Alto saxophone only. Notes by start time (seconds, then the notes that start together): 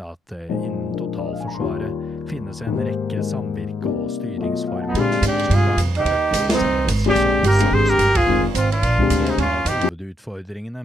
4.88 B3
4.98 D4
5.27 D4
5.54 F4
5.96 D#4
6.53 C4
7.08 D4
7.46 G4
7.74 G#4
7.89 G4
8.17 F4
8.55 C4
8.72 D4
9.26 C4
9.38 C#4
9.67 D#4